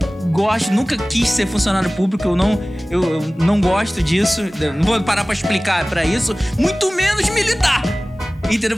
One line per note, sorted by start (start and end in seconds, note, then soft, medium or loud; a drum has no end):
0.01 0.44 F#2 medium
0.01 1.18 C#3 medium
0.01 1.18 F#3 medium
0.01 1.18 A3 medium
0.01 1.02 C#5 medium
0.01 kick loud
0.01 snare loud
0.01 closed hi-hat medium
0.38 closed hi-hat medium
0.50 0.60 F#2 medium
0.61 0.94 F#3 medium
0.61 0.78 A4 medium
0.61 0.79 C#5 medium
0.61 0.79 F#5 medium
0.61 snare loud
0.61 closed hi-hat medium
0.61 muted conga soft
0.80 high conga medium
0.98 1.19 C#2 medium
0.98 1.06 F#3 medium
0.98 1.06 A3 medium
0.98 1.06 C#4 medium
0.98 1.06 A4 loud
0.98 1.05 A4 medium
0.98 closed hi-hat medium
0.98 muted conga soft
0.98 low conga medium
1.10 low conga medium
1.21 1.54 B1 loud
1.21 2.15 D#3 medium
1.21 1.68 F#3 medium
1.21 2.16 F#3 soft
1.21 1.68 B3 loud
1.21 2.16 B3 medium
1.21 1.68 D#4 loud
1.21 1.68 B4 loud
1.21 1.57 B4 medium
1.21 kick medium
1.21 snare loud
1.21 closed hi-hat loud
1.58 1.95 A1 medium
1.58 kick medium
1.58 closed hi-hat medium
1.58 high conga medium
1.81 1.99 F#4 medium
1.81 1.99 B4 medium
1.81 1.99 D#5 medium
1.81 snare loud
1.81 closed hi-hat medium
1.81 high conga medium
2.18 2.29 B1 loud
2.18 2.27 F#4 medium
2.18 2.28 B4 medium
2.18 2.28 D#5 medium
2.18 2.43 D#5 medium
2.18 closed hi-hat medium
2.18 muted conga soft
2.18 low conga medium
2.31 2.41 C2 medium
2.42 2.85 B1 loud
2.42 2.86 D#3 medium
2.42 2.86 G#3 medium
2.42 2.87 B3 medium
2.42 2.99 B4 medium
2.42 kick loud
2.42 snare loud
2.42 closed hi-hat medium
2.79 closed hi-hat medium
2.79 muted conga soft
2.91 3.01 B1 medium
3.02 3.35 B2 loud
3.02 3.19 G#4 medium
3.02 3.19 B4 medium
3.02 3.65 C#5 loud
3.02 3.20 D#5 medium
3.02 snare loud
3.02 closed hi-hat medium
3.02 muted conga soft
3.20 high conga medium
3.38 3.60 D#2 medium
3.38 3.47 G#3 medium
3.38 3.47 B3 loud
3.38 3.47 D#4 medium
3.38 3.47 B4 loud
3.38 snare soft
3.38 closed hi-hat medium
3.38 low conga medium
3.50 low conga medium
3.62 3.95 E2 loud
3.62 4.56 G#3 medium
3.62 4.09 G#3 loud
3.62 4.09 B3 loud
3.62 4.56 B3 medium
3.62 4.55 E4 medium
3.62 4.09 E4 medium
3.62 4.09 B4 loud
3.62 4.25 B4 medium
3.62 kick loud
3.62 snare loud
3.62 closed hi-hat loud
3.62 muted conga soft
3.98 4.36 D#2 medium
3.98 kick medium
3.98 closed hi-hat medium
3.98 high conga medium
4.21 4.40 G#4 medium
4.21 4.40 B4 medium
4.21 4.85 E5 loud
4.21 4.40 E5 medium
4.21 snare loud
4.21 closed hi-hat medium
4.21 muted conga soft
4.21 high conga medium
4.59 4.70 E2 medium
4.59 4.68 G#4 medium
4.59 4.68 B4 medium
4.59 4.68 E5 medium
4.59 closed hi-hat medium
4.59 low conga medium
4.71 4.84 G2 medium
4.83 5.25 F#1 loud
4.83 5.27 F#3 medium
4.83 5.27 A3 medium
4.83 5.28 C#4 medium
4.83 5.46 F#5 loud
4.83 kick loud
4.83 snare loud
4.83 closed hi-hat loud
5.20 closed hi-hat medium
5.31 5.41 F#1 medium
5.42 5.75 F#2 medium
5.42 5.60 A4 medium
5.42 5.60 C#5 medium
5.42 6.06 E5 loud
5.42 5.60 F#5 loud
5.42 snare loud
5.42 closed hi-hat medium
5.42 muted conga soft
5.61 high conga medium
5.80 6.00 C#2 medium
5.80 5.87 F#3 loud
5.80 5.87 A3 medium
5.80 5.87 C#4 medium
5.80 5.87 A4 loud
5.80 closed hi-hat medium
5.80 muted conga soft
5.80 low conga medium
5.91 low conga medium
6.02 6.36 B1 loud
6.02 6.49 F#3 loud
6.02 6.47 F#3 medium
6.02 6.49 B3 loud
6.02 6.47 B3 soft
6.02 6.49 D#4 loud
6.02 6.48 D#4 medium
6.02 6.49 B4 loud
6.02 6.55 F#5 medium
6.02 kick loud
6.02 snare loud
6.02 closed hi-hat loud
6.02 muted conga soft
6.40 6.77 A1 medium
6.40 kick loud
6.40 closed hi-hat medium
6.40 high conga medium
6.58 6.63 D5 medium
6.63 6.80 F#4 medium
6.63 6.81 B4 medium
6.63 6.98 D#5 medium
6.63 6.81 D#5 medium
6.63 snare loud
6.63 closed hi-hat loud
6.63 muted conga soft
6.63 high conga medium
7.00 7.10 B1 medium
7.00 7.08 F#4 medium
7.00 7.09 B4 medium
7.00 7.09 D#5 medium
7.00 closed hi-hat medium
7.00 muted conga soft
7.00 low conga medium
7.12 7.22 C2 medium
7.23 7.66 B1 loud
7.23 7.67 G#3 medium
7.23 7.67 B3 medium
7.23 7.68 D#4 medium
7.23 7.61 G#5 loud
7.23 kick loud
7.23 snare loud
7.23 closed hi-hat loud
7.60 7.82 F#5 loud
7.60 kick loud
7.60 closed hi-hat medium
7.60 muted conga soft
7.72 7.82 B1 medium
7.83 8.22 B2 loud
7.83 8.00 G#4 medium
7.83 8.01 B4 medium
7.83 8.45 D#5 medium
7.83 8.01 D#5 loud
7.83 snare loud
7.83 closed hi-hat loud
8.03 high conga medium
8.19 8.41 D#2 medium
8.19 8.27 G#3 medium
8.19 8.27 B3 medium
8.19 8.27 D#4 loud
8.19 8.27 B4 loud
8.19 snare soft
8.19 closed hi-hat medium
8.19 muted conga soft
8.19 low conga medium
8.33 low conga medium
8.43 8.52 E2 loud
8.43 8.52 G#3 medium
8.43 8.52 B3 loud
8.43 8.52 B3 medium
8.43 8.52 E4 loud
8.43 8.52 E4 medium
8.43 8.52 B4 loud
8.43 8.52 E5 medium
8.43 kick loud
8.43 snare loud
8.43 closed hi-hat loud
8.43 muted conga soft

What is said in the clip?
gosto, nunca quis ser funcionário público, eu não, eu, eu não gosto disso, não vou parar pra explicar pra isso, muito menos militar. Entendeu?